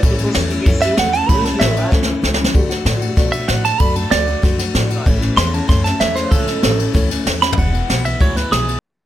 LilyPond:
<<
  \new Staff \with { instrumentName = "Clean electric guitar" } { \time 4/4 \key a \major \tempo 4 = 191 r2 r8 e''8 fis''8 a''8 | b''8 a''8 e''4 r2 | r2 r8 e''8 fis''8 a''8 | b''8 a''8 d''4 r2 |
r4 c'''8 a''8 c'''8 a''8 e''8 c''8 | a'2 r4. b''8 | fis''4. e''8 cis''8 b'8 gis'4 | }
  \new Staff \with { instrumentName = "Steel-string acoustic guitar" } { \time 4/4 \key a \major <a, e a cis' e'>8 <a cis' e'>8 <e a cis' e'>8 <a cis' e'>8 <a, e a cis' e'>8 <a cis' e'>8 <e a cis' e'>8 <a cis' e'>8 | <a, e a cis' e'>8 <a cis' e'>8 <e a cis' e'>8 <a cis' e'>8 <a, e a cis' e'>8 <a cis' e'>8 <e a cis' e'>8 <a cis' e'>8 | <d a d' fis'>8 <a d' fis'>8 <d a d' fis'>8 <a d' fis'>8 <d a d' fis'>8 <a d' fis'>8 <d a d' fis'>8 <a d' fis'>8 | <d a d' fis'>8 <a d' fis'>8 <d a d' fis'>8 <a d' fis'>8 <d a d' fis'>8 <a d' fis'>8 <d a d' fis'>8 <a d' fis'>8 |
<a, e a cis' e'>8 <a cis' e'>8 <e a cis' e'>8 <a cis' e'>8 <a, e a cis' e'>8 <a cis' e'>8 <e a cis' e'>8 <a cis' e'>8 | <a, e a cis' e'>8 <a cis' e'>8 <e a cis' e'>8 <a cis' e'>8 <a, e a cis' e'>8 <a cis' e'>8 <e a cis' e'>8 <a cis' e'>8 | <e, b, e gis b e'>8 <e gis b e'>8 <e gis b e'>8 <e gis b e'>8 <e, b, e gis b e'>8 <e gis b e'>8 <e gis b e'>8 <e gis b e'>8 | }
  \new Staff \with { instrumentName = "Upright bass" } { \clef bass \time 4/4 \key a \major a,,4 e,4 fis,4 e,4 | cis,4 a,,4 d,4 cis,4 | d,4 a,4 b,4 a,4 | fis,4 d,4 fis,4 a,4 |
a,,4 e,4 fis,4 e,4 | cis,4 a,,4 d,4 e,4 | e,,4 b,,4 d,4 b,,4 | }
  \new DrumStaff \with { instrumentName = "Drums" } \drummode { \time 4/4 <bd cymr>8 cymr8 <cymr sn>8 cymr8 <bd cymr>8 <cymr sn>8 <cymr sn>8 cymr8 | <bd cymr>8 <cymr sn>8 <cymr sn>8 cymr8 \tuplet 3/2 { <bd sn>8 sn8 r8 sn8 sn8 sn8 } | <bd cymr>8 <cymr sn>8 <cymr sn>8 cymr8 <bd cymr sn>8 cymr8 <cymr sn>8 <cymr sn>8 | <bd cymr>8 cymr8 <cymr sn>8 cymr8 <bd cymr sn>8 <cymr sn>8 <cymr sn>8 cymr8 |
<bd cymr>8 <cymr sn>8 <cymr sn>8 cymr8 <bd cymr sn>8 <cymr sn>8 <cymr sn>8 <cymr sn>8 | <bd cymr>8 <cymr sn>8 <cymr sn>8 cymr8 <bd cymr sn>8 <cymr sn>8 \tuplet 3/2 { <cymr sn>16 r16 r16 sn16 r16 tomfh16 } | <bd cymr>8 cymr8 <cymr sn>8 cymr8 <bd cymr>8 <cymr sn>8 <cymr sn>8 cymr8 | }
>>